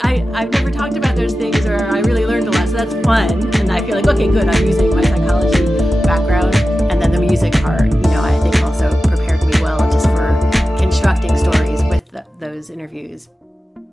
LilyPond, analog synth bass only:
\new Staff \with { instrumentName = "Analog synth bass" } { \clef bass \time 4/4 \key d \minor \tempo 4 = 120 r1 | r1 | a,,16 r16 a,,16 a,,16 a,,16 r16 g,,16 a,,16 a,,16 r16 a,,16 a,,16 a,,16 r16 a,,16 a,,16 | a,,16 r16 a,,16 a,,16 a,16 r16 a,,16 a,,16 a,,16 r16 a,16 a,16 a,,16 r16 a,,16 a,,16 |
d,16 r16 d,16 d,16 d,16 r16 c,16 d,16 d,16 r16 d,16 d,16 d,16 r16 d,16 d,16 | d,16 r16 d,16 d,16 d,,16 r16 d,16 d,16 d,16 r16 d,16 d,16 d,16 r16 d,16 d,16 | }